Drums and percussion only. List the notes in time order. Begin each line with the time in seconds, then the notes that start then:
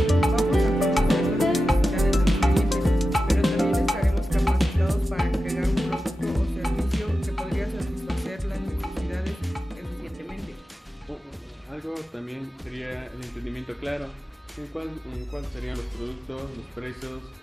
0.09 closed hi-hat
0.23 kick, cabasa, low woodblock
0.38 closed hi-hat, high bongo, cabasa
0.53 kick, cabasa
0.68 high bongo
0.82 cabasa
0.97 closed hi-hat, cabasa, low woodblock
1.10 snare, high bongo, cabasa
1.40 high bongo, cabasa
1.55 closed hi-hat, cabasa
1.69 kick, cabasa, low woodblock
1.84 closed hi-hat, high bongo
1.99 cabasa
2.13 closed hi-hat, high bongo, cabasa
2.27 snare, cabasa
2.43 closed hi-hat, low woodblock
2.56 kick, high bongo, cabasa
2.72 closed hi-hat, cabasa
2.85 kick, high bongo, cabasa
3.01 closed hi-hat
3.15 kick, cabasa, low woodblock
3.30 closed hi-hat, high bongo, cabasa
3.44 snare, cabasa
3.59 closed hi-hat, high bongo
3.73 kick, cabasa
3.88 closed hi-hat, cabasa, low woodblock
4.02 kick, cabasa
4.17 high bongo
4.32 cabasa
4.47 cabasa, low woodblock
4.61 snare, high bongo, cabasa
4.89 kick, high bongo, cabasa
5.06 cabasa
5.19 kick, cabasa, low woodblock
5.34 high bongo
5.49 cabasa
5.63 high bongo, cabasa
5.77 snare, cabasa
5.92 low woodblock
6.06 high bongo, cabasa
6.23 cabasa
6.35 kick, high bongo, cabasa
6.65 cabasa, low woodblock
6.79 high bongo, cabasa
6.94 snare, cabasa
7.09 high bongo
7.23 kick, cabasa
7.38 cabasa, low woodblock
7.51 kick, high bongo, cabasa
7.80 kick, high bongo, cabasa
7.97 cabasa
8.10 snare, cabasa, low woodblock
8.26 high bongo
8.39 kick, cabasa
8.54 high bongo, cabasa
8.68 kick, cabasa
8.83 low woodblock
8.97 high bongo, cabasa
9.13 cabasa
9.26 snare, high bongo, cabasa
9.55 kick, cabasa, low woodblock
9.71 high bongo, cabasa
9.85 kick, cabasa
10.00 high bongo
10.14 cabasa
10.29 cabasa, low woodblock
10.43 snare, high bongo, cabasa
10.72 high bongo, cabasa
10.88 cabasa
11.01 kick, cabasa, low woodblock
11.16 high bongo
11.31 cabasa
11.46 high bongo, cabasa
11.59 snare, cabasa
11.75 low woodblock
11.89 kick, high bongo, cabasa
12.04 cabasa
12.18 kick, high bongo, cabasa
12.46 kick, cabasa, low woodblock
12.62 high bongo, cabasa
12.76 snare, cabasa
12.92 high bongo
13.05 kick, cabasa
13.20 cabasa, low woodblock